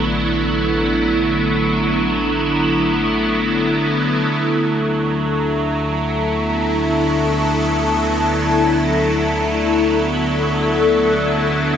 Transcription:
0, 0, Header, 1, 4, 480
1, 0, Start_track
1, 0, Key_signature, 2, "major"
1, 0, Tempo, 500000
1, 11301, End_track
2, 0, Start_track
2, 0, Title_t, "Ambient pad"
2, 0, Program_c, 0, 92
2, 0, Note_on_c, 0, 54, 77
2, 0, Note_on_c, 0, 59, 74
2, 0, Note_on_c, 0, 64, 62
2, 0, Note_on_c, 0, 69, 75
2, 4131, Note_off_c, 0, 54, 0
2, 4132, Note_off_c, 0, 69, 0
2, 4135, Note_off_c, 0, 59, 0
2, 4136, Note_off_c, 0, 64, 0
2, 4218, Note_on_c, 0, 54, 84
2, 5238, Note_on_c, 0, 64, 67
2, 5801, Note_on_c, 0, 59, 82
2, 6050, Note_on_c, 0, 69, 80
2, 11301, Note_off_c, 0, 54, 0
2, 11301, Note_off_c, 0, 59, 0
2, 11301, Note_off_c, 0, 64, 0
2, 11301, Note_off_c, 0, 69, 0
2, 11301, End_track
3, 0, Start_track
3, 0, Title_t, "Synth drone"
3, 0, Program_c, 1, 95
3, 0, Note_on_c, 1, 50, 67
3, 0, Note_on_c, 1, 57, 72
3, 11301, Note_off_c, 1, 50, 0
3, 11301, Note_off_c, 1, 57, 0
3, 11301, End_track
4, 0, Start_track
4, 0, Title_t, "Sub bass"
4, 0, Program_c, 2, 38
4, 0, Note_on_c, 2, 33, 84
4, 4077, Note_off_c, 2, 33, 0
4, 4122, Note_on_c, 2, 38, 73
4, 11301, Note_off_c, 2, 38, 0
4, 11301, End_track
0, 0, End_of_file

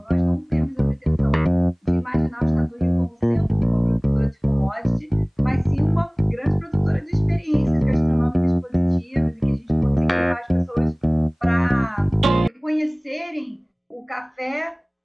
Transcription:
0, 0, Header, 1, 3, 480
1, 0, Start_track
1, 0, Tempo, 539568
1, 1298, Time_signature, 4, 2, 24, 8
1, 11099, End_track
2, 0, Start_track
2, 0, Title_t, "Clean electric guitar"
2, 0, Program_c, 0, 27
2, 10882, Note_on_c, 0, 56, 89
2, 10886, Note_on_c, 0, 61, 100
2, 10891, Note_on_c, 0, 65, 92
2, 10897, Note_on_c, 0, 72, 96
2, 11099, Note_off_c, 0, 56, 0
2, 11099, Note_off_c, 0, 61, 0
2, 11099, Note_off_c, 0, 65, 0
2, 11099, Note_off_c, 0, 72, 0
2, 11099, End_track
3, 0, Start_track
3, 0, Title_t, "Fingered electric bass"
3, 0, Program_c, 1, 33
3, 93, Note_on_c, 1, 41, 82
3, 288, Note_off_c, 1, 41, 0
3, 461, Note_on_c, 1, 39, 80
3, 554, Note_off_c, 1, 39, 0
3, 703, Note_on_c, 1, 37, 85
3, 795, Note_off_c, 1, 37, 0
3, 943, Note_on_c, 1, 39, 80
3, 1035, Note_off_c, 1, 39, 0
3, 1057, Note_on_c, 1, 37, 81
3, 1186, Note_off_c, 1, 37, 0
3, 1186, Note_on_c, 1, 39, 77
3, 1277, Note_off_c, 1, 39, 0
3, 1295, Note_on_c, 1, 41, 114
3, 1490, Note_off_c, 1, 41, 0
3, 1668, Note_on_c, 1, 41, 87
3, 1758, Note_off_c, 1, 41, 0
3, 1906, Note_on_c, 1, 39, 83
3, 1997, Note_off_c, 1, 39, 0
3, 2147, Note_on_c, 1, 39, 85
3, 2341, Note_off_c, 1, 39, 0
3, 2498, Note_on_c, 1, 41, 65
3, 2692, Note_off_c, 1, 41, 0
3, 2869, Note_on_c, 1, 46, 75
3, 2959, Note_off_c, 1, 46, 0
3, 2985, Note_on_c, 1, 31, 74
3, 3085, Note_off_c, 1, 31, 0
3, 3111, Note_on_c, 1, 32, 79
3, 3201, Note_off_c, 1, 32, 0
3, 3218, Note_on_c, 1, 34, 95
3, 3515, Note_off_c, 1, 34, 0
3, 3593, Note_on_c, 1, 37, 81
3, 3784, Note_off_c, 1, 37, 0
3, 3948, Note_on_c, 1, 37, 70
3, 4138, Note_off_c, 1, 37, 0
3, 4313, Note_on_c, 1, 34, 79
3, 4401, Note_off_c, 1, 34, 0
3, 4551, Note_on_c, 1, 32, 85
3, 4640, Note_off_c, 1, 32, 0
3, 4793, Note_on_c, 1, 37, 74
3, 4881, Note_off_c, 1, 37, 0
3, 4904, Note_on_c, 1, 29, 74
3, 5005, Note_off_c, 1, 29, 0
3, 5028, Note_on_c, 1, 31, 82
3, 5119, Note_off_c, 1, 31, 0
3, 5140, Note_on_c, 1, 32, 98
3, 5334, Note_off_c, 1, 32, 0
3, 5503, Note_on_c, 1, 32, 98
3, 5595, Note_off_c, 1, 32, 0
3, 5745, Note_on_c, 1, 31, 96
3, 5837, Note_off_c, 1, 31, 0
3, 5991, Note_on_c, 1, 31, 85
3, 6183, Note_off_c, 1, 31, 0
3, 6342, Note_on_c, 1, 32, 75
3, 6534, Note_off_c, 1, 32, 0
3, 6707, Note_on_c, 1, 36, 82
3, 6797, Note_off_c, 1, 36, 0
3, 6820, Note_on_c, 1, 39, 75
3, 6922, Note_off_c, 1, 39, 0
3, 6950, Note_on_c, 1, 37, 85
3, 7039, Note_off_c, 1, 37, 0
3, 7056, Note_on_c, 1, 39, 91
3, 7353, Note_off_c, 1, 39, 0
3, 7427, Note_on_c, 1, 41, 79
3, 7620, Note_off_c, 1, 41, 0
3, 7777, Note_on_c, 1, 41, 86
3, 7971, Note_off_c, 1, 41, 0
3, 8147, Note_on_c, 1, 39, 78
3, 8237, Note_off_c, 1, 39, 0
3, 8383, Note_on_c, 1, 37, 74
3, 8475, Note_off_c, 1, 37, 0
3, 8626, Note_on_c, 1, 39, 76
3, 8716, Note_off_c, 1, 39, 0
3, 8737, Note_on_c, 1, 37, 76
3, 8839, Note_off_c, 1, 37, 0
3, 8866, Note_on_c, 1, 39, 89
3, 8977, Note_off_c, 1, 39, 0
3, 8977, Note_on_c, 1, 41, 100
3, 9171, Note_off_c, 1, 41, 0
3, 9340, Note_on_c, 1, 41, 88
3, 9432, Note_off_c, 1, 41, 0
3, 9577, Note_on_c, 1, 39, 88
3, 9670, Note_off_c, 1, 39, 0
3, 9816, Note_on_c, 1, 39, 84
3, 10012, Note_off_c, 1, 39, 0
3, 10172, Note_on_c, 1, 41, 80
3, 10366, Note_off_c, 1, 41, 0
3, 10412, Note_on_c, 1, 36, 91
3, 10515, Note_off_c, 1, 36, 0
3, 10656, Note_on_c, 1, 31, 71
3, 10757, Note_off_c, 1, 31, 0
3, 10785, Note_on_c, 1, 32, 78
3, 10874, Note_off_c, 1, 32, 0
3, 10891, Note_on_c, 1, 34, 109
3, 11099, Note_off_c, 1, 34, 0
3, 11099, End_track
0, 0, End_of_file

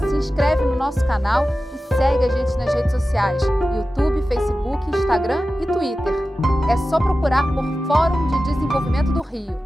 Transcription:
0, 0, Header, 1, 5, 480
1, 0, Start_track
1, 0, Key_signature, -3, "minor"
1, 0, Tempo, 377358
1, 510, Time_signature, 4, 2, 24, 8
1, 11699, End_track
2, 0, Start_track
2, 0, Title_t, "Grand piano"
2, 0, Program_c, 0, 0
2, 30, Note_on_c, 0, 67, 83
2, 229, Note_off_c, 0, 67, 0
2, 507, Note_on_c, 0, 72, 95
2, 707, Note_off_c, 0, 72, 0
2, 750, Note_on_c, 0, 71, 82
2, 949, Note_off_c, 0, 71, 0
2, 1229, Note_on_c, 0, 72, 73
2, 1428, Note_off_c, 0, 72, 0
2, 1709, Note_on_c, 0, 74, 81
2, 2386, Note_off_c, 0, 74, 0
2, 2429, Note_on_c, 0, 72, 96
2, 2628, Note_off_c, 0, 72, 0
2, 2670, Note_on_c, 0, 71, 84
2, 2869, Note_off_c, 0, 71, 0
2, 2909, Note_on_c, 0, 72, 87
2, 3361, Note_off_c, 0, 72, 0
2, 3391, Note_on_c, 0, 74, 94
2, 4067, Note_off_c, 0, 74, 0
2, 4110, Note_on_c, 0, 72, 80
2, 4309, Note_off_c, 0, 72, 0
2, 4349, Note_on_c, 0, 67, 82
2, 4548, Note_off_c, 0, 67, 0
2, 4588, Note_on_c, 0, 65, 76
2, 4788, Note_off_c, 0, 65, 0
2, 5070, Note_on_c, 0, 67, 83
2, 5269, Note_off_c, 0, 67, 0
2, 5550, Note_on_c, 0, 68, 82
2, 6227, Note_off_c, 0, 68, 0
2, 6269, Note_on_c, 0, 67, 96
2, 6469, Note_off_c, 0, 67, 0
2, 6509, Note_on_c, 0, 65, 90
2, 6708, Note_off_c, 0, 65, 0
2, 6752, Note_on_c, 0, 67, 85
2, 7202, Note_off_c, 0, 67, 0
2, 7229, Note_on_c, 0, 65, 83
2, 7680, Note_off_c, 0, 65, 0
2, 7709, Note_on_c, 0, 67, 82
2, 7909, Note_off_c, 0, 67, 0
2, 8186, Note_on_c, 0, 84, 97
2, 8386, Note_off_c, 0, 84, 0
2, 8428, Note_on_c, 0, 83, 84
2, 8628, Note_off_c, 0, 83, 0
2, 8908, Note_on_c, 0, 84, 75
2, 9108, Note_off_c, 0, 84, 0
2, 9389, Note_on_c, 0, 86, 83
2, 10066, Note_off_c, 0, 86, 0
2, 10109, Note_on_c, 0, 84, 104
2, 10308, Note_off_c, 0, 84, 0
2, 10349, Note_on_c, 0, 83, 83
2, 10548, Note_off_c, 0, 83, 0
2, 10589, Note_on_c, 0, 84, 90
2, 11040, Note_off_c, 0, 84, 0
2, 11070, Note_on_c, 0, 86, 94
2, 11699, Note_off_c, 0, 86, 0
2, 11699, End_track
3, 0, Start_track
3, 0, Title_t, "Synth keys"
3, 0, Program_c, 1, 88
3, 0, Control_c, 1, 64, 127
3, 0, Note_on_c, 1, 50, 68
3, 0, Note_on_c, 1, 59, 62
3, 0, Note_on_c, 1, 71, 77
3, 423, Note_off_c, 1, 50, 0
3, 458, Note_off_c, 1, 59, 0
3, 492, Note_off_c, 1, 71, 0
3, 528, Control_c, 1, 64, 0
3, 8120, Note_on_c, 1, 51, 68
3, 8188, Note_on_c, 1, 60, 62
3, 8256, Note_on_c, 1, 67, 73
3, 8444, Control_c, 1, 64, 127
3, 11699, Note_off_c, 1, 51, 0
3, 11699, Note_off_c, 1, 60, 0
3, 11699, Note_off_c, 1, 67, 0
3, 11699, End_track
4, 0, Start_track
4, 0, Title_t, "Ambient pad"
4, 0, Program_c, 2, 92
4, 8189, Note_on_c, 2, 51, 86
4, 8189, Note_on_c, 2, 55, 78
4, 8189, Note_on_c, 2, 60, 79
4, 11699, Note_off_c, 2, 51, 0
4, 11699, Note_off_c, 2, 55, 0
4, 11699, Note_off_c, 2, 60, 0
4, 11699, End_track
5, 0, Start_track
5, 0, Title_t, "808-style bass"
5, 0, Program_c, 3, 38
5, 0, Note_on_c, 3, 31, 107
5, 481, Note_off_c, 3, 31, 0
5, 510, Note_on_c, 3, 36, 113
5, 970, Note_off_c, 3, 36, 0
5, 1230, Note_on_c, 3, 36, 109
5, 1710, Note_on_c, 3, 38, 98
5, 1729, Note_off_c, 3, 36, 0
5, 1837, Note_on_c, 3, 36, 103
5, 1856, Note_off_c, 3, 38, 0
5, 1944, Note_off_c, 3, 36, 0
5, 2430, Note_on_c, 3, 36, 107
5, 3277, Note_on_c, 3, 48, 99
5, 3296, Note_off_c, 3, 36, 0
5, 3612, Note_off_c, 3, 48, 0
5, 3630, Note_on_c, 3, 36, 110
5, 3997, Note_on_c, 3, 48, 95
5, 4016, Note_off_c, 3, 36, 0
5, 4332, Note_off_c, 3, 48, 0
5, 4350, Note_on_c, 3, 31, 110
5, 4830, Note_on_c, 3, 29, 96
5, 4849, Note_off_c, 3, 31, 0
5, 5058, Note_off_c, 3, 29, 0
5, 5070, Note_on_c, 3, 31, 111
5, 6222, Note_off_c, 3, 31, 0
5, 8189, Note_on_c, 3, 36, 111
5, 8650, Note_off_c, 3, 36, 0
5, 8909, Note_on_c, 3, 36, 110
5, 9389, Note_on_c, 3, 38, 104
5, 9408, Note_off_c, 3, 36, 0
5, 9516, Note_on_c, 3, 36, 105
5, 9535, Note_off_c, 3, 38, 0
5, 9624, Note_off_c, 3, 36, 0
5, 10110, Note_on_c, 3, 36, 112
5, 10957, Note_on_c, 3, 48, 99
5, 10976, Note_off_c, 3, 36, 0
5, 11292, Note_off_c, 3, 48, 0
5, 11309, Note_on_c, 3, 36, 107
5, 11696, Note_off_c, 3, 36, 0
5, 11699, End_track
0, 0, End_of_file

